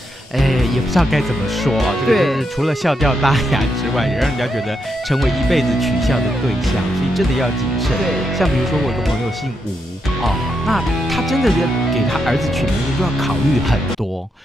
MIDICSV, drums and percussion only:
0, 0, Header, 1, 2, 480
1, 0, Start_track
1, 0, Tempo, 604230
1, 465, Time_signature, 4, 2, 24, 8
1, 11081, End_track
2, 0, Start_track
2, 0, Title_t, "Drums"
2, 306, Note_on_c, 9, 36, 121
2, 386, Note_off_c, 9, 36, 0
2, 472, Note_on_c, 9, 36, 103
2, 473, Note_on_c, 9, 46, 55
2, 551, Note_off_c, 9, 36, 0
2, 552, Note_off_c, 9, 46, 0
2, 786, Note_on_c, 9, 36, 115
2, 865, Note_off_c, 9, 36, 0
2, 883, Note_on_c, 9, 38, 33
2, 950, Note_on_c, 9, 46, 50
2, 962, Note_off_c, 9, 38, 0
2, 1029, Note_off_c, 9, 46, 0
2, 1427, Note_on_c, 9, 46, 60
2, 1430, Note_on_c, 9, 36, 106
2, 1440, Note_on_c, 9, 38, 112
2, 1507, Note_off_c, 9, 46, 0
2, 1509, Note_off_c, 9, 36, 0
2, 1520, Note_off_c, 9, 38, 0
2, 1909, Note_on_c, 9, 46, 58
2, 1988, Note_off_c, 9, 46, 0
2, 2390, Note_on_c, 9, 36, 103
2, 2397, Note_on_c, 9, 49, 86
2, 2470, Note_off_c, 9, 36, 0
2, 2476, Note_off_c, 9, 49, 0
2, 2870, Note_on_c, 9, 36, 97
2, 2874, Note_on_c, 9, 46, 55
2, 2950, Note_off_c, 9, 36, 0
2, 2953, Note_off_c, 9, 46, 0
2, 3347, Note_on_c, 9, 46, 63
2, 3349, Note_on_c, 9, 36, 108
2, 3359, Note_on_c, 9, 38, 120
2, 3426, Note_off_c, 9, 46, 0
2, 3429, Note_off_c, 9, 36, 0
2, 3439, Note_off_c, 9, 38, 0
2, 3834, Note_on_c, 9, 46, 68
2, 3913, Note_off_c, 9, 46, 0
2, 4148, Note_on_c, 9, 36, 123
2, 4227, Note_off_c, 9, 36, 0
2, 4313, Note_on_c, 9, 36, 99
2, 4317, Note_on_c, 9, 46, 61
2, 4392, Note_off_c, 9, 36, 0
2, 4397, Note_off_c, 9, 46, 0
2, 4724, Note_on_c, 9, 38, 29
2, 4790, Note_on_c, 9, 46, 62
2, 4792, Note_on_c, 9, 36, 101
2, 4803, Note_off_c, 9, 38, 0
2, 4870, Note_off_c, 9, 46, 0
2, 4872, Note_off_c, 9, 36, 0
2, 5274, Note_on_c, 9, 36, 117
2, 5275, Note_on_c, 9, 46, 65
2, 5288, Note_on_c, 9, 38, 117
2, 5354, Note_off_c, 9, 36, 0
2, 5355, Note_off_c, 9, 46, 0
2, 5367, Note_off_c, 9, 38, 0
2, 5754, Note_on_c, 9, 36, 107
2, 5755, Note_on_c, 9, 46, 62
2, 5834, Note_off_c, 9, 36, 0
2, 5834, Note_off_c, 9, 46, 0
2, 6235, Note_on_c, 9, 36, 108
2, 6235, Note_on_c, 9, 49, 106
2, 6314, Note_off_c, 9, 36, 0
2, 6314, Note_off_c, 9, 49, 0
2, 6716, Note_on_c, 9, 36, 110
2, 6719, Note_on_c, 9, 46, 54
2, 6795, Note_off_c, 9, 36, 0
2, 6798, Note_off_c, 9, 46, 0
2, 7194, Note_on_c, 9, 36, 116
2, 7197, Note_on_c, 9, 46, 54
2, 7209, Note_on_c, 9, 38, 113
2, 7274, Note_off_c, 9, 36, 0
2, 7276, Note_off_c, 9, 46, 0
2, 7289, Note_off_c, 9, 38, 0
2, 7677, Note_on_c, 9, 46, 62
2, 7757, Note_off_c, 9, 46, 0
2, 7988, Note_on_c, 9, 36, 127
2, 8067, Note_off_c, 9, 36, 0
2, 8151, Note_on_c, 9, 36, 106
2, 8154, Note_on_c, 9, 46, 61
2, 8230, Note_off_c, 9, 36, 0
2, 8234, Note_off_c, 9, 46, 0
2, 8563, Note_on_c, 9, 38, 32
2, 8633, Note_on_c, 9, 36, 102
2, 8638, Note_on_c, 9, 46, 67
2, 8643, Note_off_c, 9, 38, 0
2, 8713, Note_off_c, 9, 36, 0
2, 8718, Note_off_c, 9, 46, 0
2, 9112, Note_on_c, 9, 36, 115
2, 9112, Note_on_c, 9, 46, 62
2, 9125, Note_on_c, 9, 38, 124
2, 9191, Note_off_c, 9, 36, 0
2, 9191, Note_off_c, 9, 46, 0
2, 9204, Note_off_c, 9, 38, 0
2, 9602, Note_on_c, 9, 38, 72
2, 9681, Note_off_c, 9, 38, 0
2, 9903, Note_on_c, 9, 45, 111
2, 9983, Note_off_c, 9, 45, 0
2, 9987, Note_on_c, 9, 43, 94
2, 10066, Note_off_c, 9, 43, 0
2, 10074, Note_on_c, 9, 36, 108
2, 10074, Note_on_c, 9, 57, 124
2, 10153, Note_off_c, 9, 57, 0
2, 10154, Note_off_c, 9, 36, 0
2, 10552, Note_on_c, 9, 46, 55
2, 10631, Note_off_c, 9, 46, 0
2, 10870, Note_on_c, 9, 36, 112
2, 10949, Note_off_c, 9, 36, 0
2, 11028, Note_on_c, 9, 46, 62
2, 11040, Note_on_c, 9, 38, 110
2, 11081, Note_off_c, 9, 38, 0
2, 11081, Note_off_c, 9, 46, 0
2, 11081, End_track
0, 0, End_of_file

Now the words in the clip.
哎，也不知道该怎么说哦。这个就是除了笑掉大牙之外，也让人家觉得成为一辈子取笑的对象，所以真的要谨慎。对像比如说我有个朋友姓吴啊，那他真的要给他儿子取名的时候就要考虑很多。